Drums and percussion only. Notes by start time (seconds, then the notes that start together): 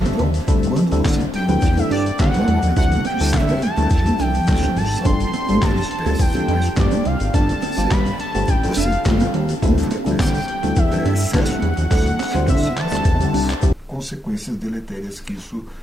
0.05 closed hi-hat, shaker
0.19 closed hi-hat
0.34 closed hi-hat, shaker
0.48 kick, closed hi-hat, shaker
0.63 closed hi-hat, shaker
0.76 closed hi-hat, shaker
0.92 closed hi-hat, shaker
1.05 kick, snare, clap, closed hi-hat, shaker
1.20 closed hi-hat, shaker
1.34 closed hi-hat
1.49 closed hi-hat, shaker
1.61 kick, closed hi-hat, shaker
1.77 closed hi-hat, shaker
1.91 closed hi-hat
2.06 closed hi-hat, shaker
2.19 kick, snare, clap, closed hi-hat, shaker
2.34 closed hi-hat, shaker
2.48 closed hi-hat
2.63 closed hi-hat, shaker
2.76 kick, closed hi-hat, shaker
2.92 closed hi-hat, shaker
3.05 closed hi-hat, shaker
3.20 closed hi-hat, shaker
3.33 kick, snare, clap, closed hi-hat, shaker
3.48 closed hi-hat, shaker
3.62 closed hi-hat, shaker
3.77 closed hi-hat, shaker
3.90 kick, closed hi-hat, shaker
4.06 closed hi-hat, shaker
4.20 closed hi-hat
4.35 closed hi-hat, shaker
4.47 kick, snare, clap, closed hi-hat, shaker
4.62 closed hi-hat, shaker
4.77 open hi-hat, shaker
4.91 closed hi-hat, shaker
5.05 kick, closed hi-hat, shaker
5.20 closed hi-hat, shaker
5.34 closed hi-hat, shaker
5.49 closed hi-hat, shaker
5.62 kick, snare, clap, closed hi-hat, shaker
5.77 closed hi-hat, shaker
5.91 closed hi-hat
6.06 closed hi-hat, shaker
6.19 kick, closed hi-hat, shaker
6.35 closed hi-hat, shaker
6.48 closed hi-hat
6.64 closed hi-hat, shaker
6.76 kick, snare, clap, closed hi-hat, shaker
6.91 closed hi-hat, shaker
7.05 closed hi-hat
7.20 closed hi-hat, shaker
7.34 kick, closed hi-hat, shaker
7.49 closed hi-hat, shaker
7.62 closed hi-hat, shaker
7.78 closed hi-hat, shaker
7.91 kick, snare, clap, closed hi-hat, shaker
8.06 closed hi-hat, shaker
8.20 closed hi-hat
8.35 closed hi-hat, shaker
8.47 kick, closed hi-hat, shaker
8.63 closed hi-hat, shaker
8.77 closed hi-hat
8.92 closed hi-hat, shaker
9.05 kick, snare, clap, closed hi-hat, shaker
9.20 closed hi-hat, shaker
9.34 closed hi-hat
9.49 closed hi-hat, shaker
9.63 kick, closed hi-hat, shaker
9.78 closed hi-hat, shaker
9.91 closed hi-hat, shaker
10.06 closed hi-hat, shaker
10.20 kick, snare, clap, closed hi-hat, shaker
10.34 closed hi-hat, shaker
10.48 closed hi-hat
10.63 closed hi-hat, shaker
10.76 kick, closed hi-hat, shaker
10.92 closed hi-hat, shaker
11.06 closed hi-hat
11.21 closed hi-hat, shaker
11.33 kick, snare, clap, closed hi-hat, shaker
11.48 closed hi-hat, shaker
11.62 closed hi-hat
11.77 closed hi-hat, shaker
11.91 kick, clap, closed hi-hat, shaker
12.06 closed hi-hat, shaker
12.19 clap, closed hi-hat, shaker
12.34 closed hi-hat, shaker
12.48 kick, closed hi-hat, shaker
12.63 closed hi-hat, shaker
12.77 clap, closed hi-hat
12.92 clap, closed hi-hat, shaker
13.04 kick, closed hi-hat, shaker
13.20 closed hi-hat, shaker
13.34 closed hi-hat
13.49 clap, closed hi-hat, shaker
13.62 kick, closed hi-hat, shaker